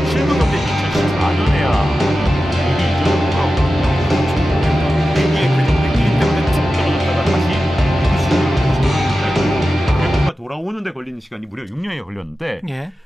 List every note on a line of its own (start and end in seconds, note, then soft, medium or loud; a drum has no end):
0.00 0.42 D#2 medium
0.00 0.40 D#3 medium
0.00 0.37 C4 medium
0.00 0.40 D#4 medium
0.00 0.37 G4 medium
0.00 0.38 C5 loud
0.00 snare medium
0.15 snare medium
0.28 snare medium
0.39 0.62 G1 medium
0.39 0.64 G3 loud
0.39 0.88 D4 loud
0.39 0.64 D4 loud
0.39 0.89 G4 medium
0.39 0.65 G4 medium
0.39 0.90 A#4 medium
0.39 0.66 A#4 loud
0.39 kick loud
0.39 crash loud
0.65 0.87 G1 medium
0.65 0.90 G3 medium
0.65 0.91 D4 medium
0.65 0.92 G4 medium
0.65 0.92 A#4 medium
0.65 ride medium
0.92 1.14 G1 loud
0.92 1.17 G3 medium
0.92 1.41 D4 medium
0.92 1.17 D4 medium
0.92 1.41 G4 medium
0.92 1.18 G4 medium
0.92 1.18 A#4 medium
0.92 1.42 C5 medium
0.92 snare loud
0.92 ride loud
1.18 1.41 F2 loud
1.18 1.43 G3 medium
1.18 1.43 D4 loud
1.18 1.44 G4 loud
1.18 1.44 A#4 loud
1.18 ride medium
1.44 1.67 G1 loud
1.44 1.70 G3 medium
1.44 1.94 D4 medium
1.44 1.71 D4 medium
1.44 1.94 G4 medium
1.44 1.71 G4 loud
1.44 1.94 A4 loud
1.44 1.72 A#4 loud
1.44 kick loud
1.44 ride loud
1.71 1.94 D2 medium
1.71 1.97 G3 loud
1.71 1.98 D4 medium
1.71 1.98 G4 medium
1.71 1.99 A#4 loud
1.71 kick medium
1.71 ride medium
1.97 2.26 G1 loud
1.97 2.23 G3 medium
1.97 2.24 D4 loud
1.97 2.25 G4 medium
1.97 2.24 G4 medium
1.97 2.25 A#4 loud
1.97 2.24 A#4 medium
1.97 snare loud
1.97 ride loud
2.24 2.47 F1 medium
2.24 2.48 F3 medium
2.24 2.49 A3 loud
2.24 2.98 C4 loud
2.24 2.49 C4 loud
2.24 2.98 F4 medium
2.24 2.50 F4 loud
2.24 2.99 A4 loud
2.24 2.51 A4 loud
2.24 kick medium
2.24 ride medium
2.49 2.73 F1 loud
2.49 2.76 F3 medium
2.49 2.77 A3 medium
2.49 2.77 C4 loud
2.49 2.77 F4 loud
2.49 2.78 A4 loud
2.49 ride loud
2.77 2.99 F1 medium
2.77 3.02 F3 medium
2.77 3.03 A3 medium
2.77 3.03 C4 medium
2.77 3.03 F4 medium
2.77 3.04 A4 medium
2.77 ride medium
3.03 3.25 F2 loud
3.03 3.28 F3 loud
3.03 3.30 A3 medium
3.03 3.53 C4 medium
3.03 3.30 C4 medium
3.03 3.31 F4 medium
3.03 3.53 F4 medium
3.03 3.31 A4 medium
3.03 3.54 A4 medium
3.03 snare loud
3.03 ride loud
3.30 3.52 F1 medium
3.30 3.54 F3 medium
3.30 3.56 A3 medium
3.30 3.56 C4 loud
3.30 3.56 F4 loud
3.30 3.57 A4 medium
3.30 ride medium
3.55 3.78 F1 loud
3.55 3.81 F3 loud
3.55 3.82 A3 loud
3.55 4.05 C4 medium
3.55 3.82 C4 loud
3.55 4.05 F4 medium
3.55 3.83 F4 medium
3.55 3.83 A4 loud
3.55 4.06 C5 loud
3.55 kick loud
3.55 ride loud
3.82 4.05 F1 medium
3.82 4.07 F3 medium
3.82 4.08 A3 medium
3.82 4.08 C4 medium
3.82 4.08 F4 loud
3.82 4.08 A4 loud
3.82 kick medium
3.82 ride medium
3.98 snare soft
4.08 4.30 F1 medium
4.08 4.33 F3 medium
4.08 4.34 A3 medium
4.08 4.58 C4 loud
4.08 4.34 C4 medium
4.08 4.35 F4 medium
4.08 4.58 F4 medium
4.08 4.35 A4 loud
4.08 4.59 A4 loud
4.08 snare loud
4.08 ride loud
4.34 4.57 F2 medium
4.34 4.60 F3 medium
4.34 4.60 A3 medium
4.34 4.60 C4 medium
4.34 4.61 F4 loud
4.34 4.61 A4 loud
4.34 kick medium
4.34 ride medium
4.50 kick medium
4.61 4.84 D#2 medium
4.61 4.86 D#3 medium
4.61 4.86 G3 loud
4.61 4.86 A#3 loud
4.61 5.11 D#4 medium
4.61 4.87 G4 medium
4.61 5.11 G4 medium
4.61 4.87 A#4 loud
4.61 5.12 A#4 loud
4.61 kick loud
4.61 ride loud
4.87 5.09 D#2 medium
4.87 5.11 D#3 medium
4.87 5.13 G3 medium
4.87 5.12 A#3 medium
4.87 5.13 G4 loud
4.87 5.14 A#4 medium
4.87 ride medium
5.13 5.35 D#2 loud
5.13 5.38 D#3 medium
5.13 5.39 G3 medium
5.13 5.39 A#3 medium
5.13 5.63 D#4 medium
5.13 5.40 G4 medium
5.13 5.64 G4 medium
5.13 5.64 A4 loud
5.13 5.40 A#4 loud
5.13 snare loud
5.13 ride loud
5.39 5.62 C3 loud
5.39 5.64 D#3 medium
5.39 5.66 G3 loud
5.39 5.65 A#3 medium
5.39 5.65 G4 medium
5.39 5.66 A#4 loud
5.39 ride medium
5.66 5.89 D#2 loud
5.66 5.90 D#3 medium
5.66 5.91 G3 loud
5.66 5.90 A#3 loud
5.66 6.16 D#4 loud
5.66 5.92 G4 loud
5.66 6.17 G4 medium
5.66 5.92 A#4 loud
5.66 6.17 A#4 medium
5.66 kick loud
5.66 ride loud
5.91 6.15 A#2 medium
5.91 6.17 D#3 medium
5.91 6.17 G3 medium
5.91 6.17 A#3 loud
5.91 6.18 G4 medium
5.91 6.18 A#4 loud
5.91 kick medium
5.96 ride medium
6.18 6.41 D#2 medium
6.18 6.44 D#3 medium
6.18 6.44 G3 medium
6.18 6.44 A#3 medium
6.18 6.46 D#4 loud
6.18 6.46 G4 medium
6.18 6.44 G4 medium
6.18 6.44 A#4 medium
6.18 6.46 A#4 loud
6.18 ride loud
6.22 snare loud
6.44 6.68 F1 medium
6.44 6.69 F3 medium
6.44 6.69 A3 medium
6.44 6.70 C4 loud
6.44 6.70 F4 loud
6.44 7.19 F4 loud
6.44 7.19 A4 medium
6.44 6.71 A4 loud
6.44 7.19 C5 loud
6.44 kick loud
6.44 ride medium
6.71 6.93 F1 medium
6.71 6.96 F3 medium
6.71 6.96 A3 medium
6.71 6.97 C4 medium
6.71 6.98 F4 loud
6.71 6.98 A4 medium
6.71 ride loud
6.97 7.20 F1 medium
6.97 7.23 F3 medium
6.97 7.23 A3 medium
6.97 7.24 C4 medium
6.97 7.25 F4 medium
6.97 7.25 A4 medium
6.97 ride medium
7.24 7.46 F2 loud
7.24 7.50 F3 medium
7.24 7.51 A3 loud
7.24 7.51 C4 medium
7.24 7.73 F4 medium
7.24 7.51 F4 medium
7.24 7.74 A4 medium
7.24 7.52 A4 loud
7.24 7.74 C5 medium
7.24 snare loud
7.24 ride loud
7.52 7.73 F1 loud
7.52 7.76 F3 medium
7.52 7.77 A3 medium
7.52 7.77 C4 medium
7.52 7.77 F4 medium
7.52 7.78 A4 loud
7.52 ride medium
7.76 7.99 F1 loud
7.76 8.02 F3 loud
7.76 8.02 A3 medium
7.76 8.03 C4 loud
7.76 8.25 F4 loud
7.76 8.04 F4 loud
7.76 8.26 A4 medium
7.76 8.04 A4 loud
7.76 8.26 C5 loud
7.76 kick loud
7.76 ride loud
8.03 8.25 F1 medium
8.03 8.28 F3 medium
8.03 8.29 A3 loud
8.03 8.29 C4 medium
8.03 8.30 F4 loud
8.03 8.30 A4 loud
8.03 kick loud
8.03 ride medium
8.18 snare soft
8.29 8.51 F1 medium
8.29 8.55 F3 medium
8.29 8.56 A3 medium
8.29 8.56 C4 medium
8.29 8.79 F4 medium
8.29 8.56 F4 loud
8.29 8.79 A4 medium
8.29 8.57 A4 medium
8.29 8.79 C5 loud
8.29 snare loud
8.29 ride loud
8.56 8.78 C2 medium
8.56 8.81 F3 loud
8.56 8.81 A3 medium
8.56 8.81 C4 medium
8.56 8.82 F4 loud
8.56 8.82 A4 loud
8.56 kick medium
8.56 ride medium
8.70 kick medium
8.82 9.04 G1 medium
8.82 9.08 G3 loud
8.82 9.08 D4 medium
8.82 9.31 G4 medium
8.82 9.08 G4 medium
8.82 9.09 A#4 medium
8.82 9.32 A#4 medium
8.82 9.32 D5 loud
8.82 kick loud
8.82 crash loud
9.08 9.29 G1 medium
9.08 9.33 G3 medium
9.08 9.34 D4 medium
9.08 9.34 G4 medium
9.08 9.35 A#4 medium
9.08 ride medium
9.33 9.56 G1 loud
9.33 9.59 G3 medium
9.33 9.60 D4 medium
9.33 9.82 G4 medium
9.33 9.60 G4 medium
9.33 9.83 A#4 medium
9.33 9.60 A#4 medium
9.33 9.84 D5 loud
9.33 snare loud
9.33 ride loud
9.60 9.82 F2 medium
9.60 9.85 G3 medium
9.60 9.86 D4 medium
9.60 9.86 G4 medium
9.60 9.87 A#4 loud
9.60 ride medium
9.85 10.08 G1 loud
9.85 10.11 G3 medium
9.85 10.12 D4 loud
9.85 10.29 G4 medium
9.85 10.13 G4 loud
9.85 10.29 A#4 medium
9.85 10.13 A#4 loud
9.85 10.29 D5 loud
9.85 kick loud
9.85 ride loud
10.12 10.29 D2 medium
10.12 10.29 G3 medium
10.12 10.29 D4 medium
10.12 10.29 G4 medium
10.12 10.29 A#4 loud
10.12 kick medium
10.12 ride medium